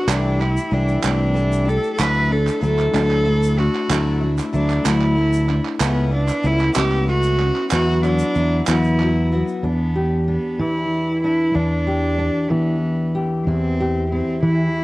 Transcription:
Already playing: cello F#4
0.07 fingered electric bass C2, steel-string acoustic guitar C3 E3 A3 E4 G4, cello D4, clap, shaker
0.39 steel-string acoustic guitar A3 E4 G4, cello E4, clap
0.57 shaker
0.71 fingered electric bass C2, steel-string acoustic guitar E3 A3 E4 G4, cello D4
0.88 shaker
1.03 fingered electric bass C2, steel-string acoustic guitar C3 E3 A3 E4 G4, cello D4, clap, shaker
1.34 steel-string acoustic guitar E3 A3 E4 G4, shaker
1.52 shaker
1.65 steel-string acoustic guitar A3 E4 G4, cello A4, shaker
1.83 shaker
1.93 cello A4
1.98 fingered electric bass D2, steel-string acoustic guitar D3 F#3 A3 D4 E4, cello B4, clap, shaker
2.30 steel-string acoustic guitar A3 D4 E4, cello A4
2.47 clap, shaker
2.61 fingered electric bass D2, steel-string acoustic guitar F#3 A3 D4 E4, cello A4, shaker
2.79 clap, shaker
2.93 fingered electric bass D2, steel-string acoustic guitar D3 F#3 A3 D4 E4, clap, shaker
3.11 clap
3.24 steel-string acoustic guitar F#3 A3 D4 E4
3.43 shaker
3.57 steel-string acoustic guitar A3 D4 E4, cello F#4, clap
3.75 clap
3.89 fingered electric bass D2, steel-string acoustic guitar D3 F#3 A3 D4 E4, clap, shaker
4.21 steel-string acoustic guitar A3 D4 E4
4.38 clap, shaker
4.53 fingered electric bass D2, steel-string acoustic guitar F#3 A3 D4 E4, cello D4, shaker
4.70 clap, shaker
4.85 fingered electric bass D2, steel-string acoustic guitar D3 F#3 A3 D4 E4, cello E4, clap, shaker
5.02 clap
5.15 steel-string acoustic guitar F#3 A3 D4 E4
5.33 shaker
5.48 steel-string acoustic guitar A3 D4 E4, clap
5.66 clap
5.80 fingered electric bass C#2, steel-string acoustic guitar C#3 A3 B3 C#4 E4, cello B3, clap, shaker
6.11 steel-string acoustic guitar B3 E4, cello D4
6.28 clap, shaker
6.43 fingered electric bass C#2, steel-string acoustic guitar A3 B3 C#4 E4, cello E4, shaker
6.59 clap, shaker
6.74 fingered electric bass C#2, steel-string acoustic guitar C#3 A3 B3 C#4 E4, cello G4, clap, shaker
6.92 clap
7.07 steel-string acoustic guitar A3 B3 C#4 E4, cello F#4
7.23 shaker
7.40 steel-string acoustic guitar B3 C#4 E4, clap
7.56 clap
7.70 steel-string acoustic guitar E2 E3 F#3 B3 E4 F#4, fingered electric bass E2, cello F#4, clap, shaker
8.03 steel-string acoustic guitar F#3 B3 E4 F#4, cello D4, clap, shaker
8.19 shaker
8.35 fingered electric bass E2, steel-string acoustic guitar F#3 B3 E4 F#4, shaker
8.66 fingered electric bass E2, steel-string acoustic guitar E2 E3 F#3 B3 E4 F#4, cello E4, clap, shaker
8.84 shaker
9.00 steel-string acoustic guitar F#3 B3 E4 F#4, clap
9.32 steel-string acoustic guitar F#3 B3 E4 F#4
9.47 shaker
9.63 steel-string acoustic guitar E2 D4, fingered electric bass E2, cello B3
9.95 steel-string acoustic guitar G4
10.28 cello B3, steel-string acoustic guitar D4
10.59 steel-string acoustic guitar E3, fingered electric bass E3, cello E4
11.24 steel-string acoustic guitar D4, cello E4
11.54 steel-string acoustic guitar E2 D4, fingered electric bass E2, cello D4
11.87 steel-string acoustic guitar G4
12.19 steel-string acoustic guitar D4
12.50 steel-string acoustic guitar E3, fingered electric bass E3, cello B3
13.15 steel-string acoustic guitar G4
13.47 fingered electric bass E2, steel-string acoustic guitar E2 E4, cello C4
13.81 steel-string acoustic guitar G4
14.12 cello C4, steel-string acoustic guitar E4
14.43 fingered electric bass E3, steel-string acoustic guitar E3, cello E4

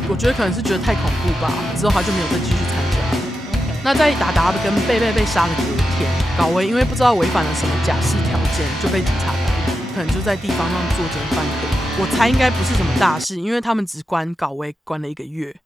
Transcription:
0.03 picked electric bass D1, distorted electric guitar D2 A2
0.24 picked electric bass D1, distorted electric guitar D2 A2 D3, kick, open hi-hat
0.45 distorted electric guitar D2 A2
0.65 picked electric bass D1, distorted electric guitar D2 A2, snare, open hi-hat
0.86 picked electric bass E1, distorted electric guitar D2 A2 D3, kick
1.07 picked electric bass F1, distorted electric guitar F2 C3 F3, kick, open hi-hat
1.28 picked electric bass A#1, distorted electric guitar F2 C3 F3, kick
1.48 picked electric bass A1, distorted electric guitar A2 E3 A3, snare, open hi-hat
1.69 picked electric bass C2, distorted electric guitar A2 E3
1.89 picked electric bass D1, distorted electric guitar D2 A2 D3, kick, crash
2.10 crash
2.30 picked electric bass D1, distorted electric guitar D2 A2, snare, crash
2.51 picked electric bass F1, distorted electric guitar F2 C3 F3, kick, crash
2.72 crash
2.92 picked electric bass E1, distorted electric guitar E2 B2 E3, kick, crash
3.13 snare, crash
3.34 crash
3.54 picked electric bass D1, distorted electric guitar D2 A2, kick, crash
3.74 crash
3.94 picked electric bass D1, distorted electric guitar D2 A2 D3, snare, crash
4.15 crash
4.36 picked electric bass A1, distorted electric guitar A2 E3 A3, kick, crash
4.56 crash
4.77 picked electric bass D1, distorted electric guitar D2 A2 D3, snare, crash
4.99 crash
5.18 picked electric bass D1, distorted electric guitar D2 A2 D3, kick, crash
5.38 crash
5.58 picked electric bass D1, distorted electric guitar D2 A2, snare, crash
5.78 picked electric bass F1, distorted electric guitar F2 C3 F3, kick, crash
6.00 crash
6.20 picked electric bass E1, distorted electric guitar E2 B2 E3, kick, crash
6.41 snare, crash
6.61 crash
6.81 picked electric bass D1, distorted electric guitar D2 A2, kick, crash
7.02 crash
7.22 picked electric bass D1, distorted electric guitar D2 A2 D3, snare, crash
7.43 crash
7.62 picked electric bass E1, distorted electric guitar E2 B2 E3, snare
7.84 high tom
7.94 high tom
8.04 mid tom
8.25 floor tom
8.35 floor tom
8.44 picked electric bass D1, distorted electric guitar D2 A2 D3, kick, crash
8.66 crash
8.85 picked electric bass D1, distorted electric guitar D2 A2, snare, crash
9.06 picked electric bass F1, distorted electric guitar F2 C3 F3, kick, crash
9.28 crash
9.47 picked electric bass E1, distorted electric guitar E2 B2 E3, kick, crash
9.68 snare, crash
9.89 crash
10.09 picked electric bass D1, distorted electric guitar D2 A2, kick, crash
10.29 crash
10.49 picked electric bass D1, distorted electric guitar D2 A2 D3, snare, crash
10.70 crash
10.90 picked electric bass A1, distorted electric guitar A2 E3 A3, kick, crash
11.11 crash
11.31 picked electric bass D1, distorted electric guitar D2 A2 D3, snare, crash
11.51 crash
11.72 picked electric bass D1, distorted electric guitar D2 A2 D3, kick, crash
11.93 crash
12.13 picked electric bass D1, distorted electric guitar D2 A2, snare, crash
12.34 picked electric bass F1, distorted electric guitar F2 C3 F3, kick, crash
12.55 crash
12.75 picked electric bass E1, distorted electric guitar E2 B2 E3, kick, crash
12.96 snare, crash
13.17 crash

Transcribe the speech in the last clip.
我觉得可能是觉得太恐怖吧。之后他就没有再继续参加了。OK，那在达达跟贝贝被杀的隔天，高威因为不知道违反了什么假释条件，就被警察逮捕，可能就在地方上作奸犯科。我猜应该不是什么大事，因为他们只关高威关了一个月。